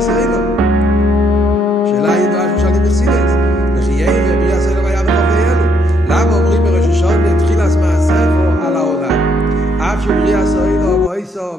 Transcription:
Already playing: sub bass D#1, grand piano F#3 A#3 D#4 F4 F#4 A#4, french horn A#3
0.08 grand piano F#3 A#3 D#4 F4
0.58 sub bass C#2, grand piano G#2 F#3 G#3 C#4 F#4, french horn G#3
2.08 grand piano F#3 G#3 C#4 F#4
2.57 sub bass C#2
3.07 grand piano F#3 G#3 C#4 F4
3.57 sub bass B1
4.07 grand piano F#3 G#3 C#4 G#4 C#5
5.08 sub bass D#2, grand piano A#2 F#3 A#3 D#4 F4
6.09 sub bass D#2, grand piano F#3 A#3 D#4 F4, french horn A#3
6.86 french horn F4
7.09 grand piano F#3 A#3 D#4 G#4
7.62 french horn D#4
8.09 grand piano F#3 A#3 D#4 F4
8.63 french horn C#4
9.09 sub bass G#1, grand piano G#2 D#3 G#3 B3 D#4 F#4
10.09 grand piano G#3 B3 D#4 F#4, french horn D#4
10.59 sub bass G#1
10.88 french horn F#4

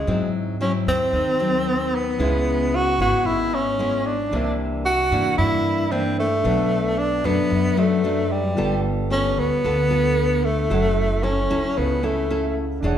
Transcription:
Already playing: tenor saxophone G#3
0.07 upright bass G#2, nylon-string guitar G#2 F#3 C4 E4
0.61 nylon-string guitar F#3 C4 E4, tenor saxophone C#4
0.87 upright bass D#2, tenor saxophone C4
1.13 upright bass D#2, nylon-string guitar D#3
1.40 nylon-string guitar F#3 C4
1.95 tenor saxophone B3
2.17 upright bass C#2, nylon-string guitar C#3 G#3 B3 E4, grand piano C#4 G#4 B4
2.23 grand piano E5
2.75 tenor saxophone F#4
2.98 upright bass G#1, nylon-string guitar G#3 B3 E4, tenor saxophone F#4
3.25 upright bass G#1, nylon-string guitar G#2, tenor saxophone E4
3.55 tenor saxophone C#4
3.79 nylon-string guitar G#3 B3 E4
4.06 tenor saxophone D4
4.29 upright bass C2, nylon-string guitar C3 E3 A#3 D4, grand piano D4 A#4 C5
4.35 grand piano E5
4.85 tenor saxophone F#4
5.11 upright bass G2, nylon-string guitar E3 A#3 D4
5.38 nylon-string guitar G2, upright bass G2, tenor saxophone E4
5.91 nylon-string guitar E3 A#3 D4, tenor saxophone C4
6.20 tenor saxophone A3
6.42 upright bass B1, nylon-string guitar B2 F#3 A3 D4, grand piano D4 A4 B4
6.48 grand piano F#5
6.99 tenor saxophone D4
7.24 upright bass F#2, nylon-string guitar F#3 A3 D4, tenor saxophone B3
7.50 nylon-string guitar F#2, upright bass F#2
7.76 nylon-string guitar F#3 A3 D4, tenor saxophone A3, grand piano D4 A4 B4 F#5
8.04 nylon-string guitar F#3 A3 D4
8.32 tenor saxophone G3
8.54 upright bass G1, nylon-string guitar G3 B3 F4 A4, grand piano F4 A4
8.59 grand piano B4 G5
9.11 nylon-string guitar B3 F4 A4, tenor saxophone C#4
9.37 upright bass D2, tenor saxophone B3
9.64 upright bass D2, nylon-string guitar D3 B3 F4 A4
9.90 nylon-string guitar B3 F4 A4
10.44 tenor saxophone A3
10.67 upright bass F#1, nylon-string guitar F#3 C#4 E4 A4, grand piano E4 A4 C#5
10.74 grand piano F#5
11.23 nylon-string guitar C#4 E4 A4, tenor saxophone C#4
11.50 upright bass C#2, nylon-string guitar C#4 E4 A4
11.77 upright bass C#2, nylon-string guitar C#3, tenor saxophone B3
12.03 tenor saxophone A3, nylon-string guitar C#4 E4 A4
12.30 nylon-string guitar C#4 E4 A4
12.80 upright bass E1, nylon-string guitar E3 D4 G#4, grand piano D4 G#4
12.85 grand piano C#5 F#5, nylon-string guitar C#5

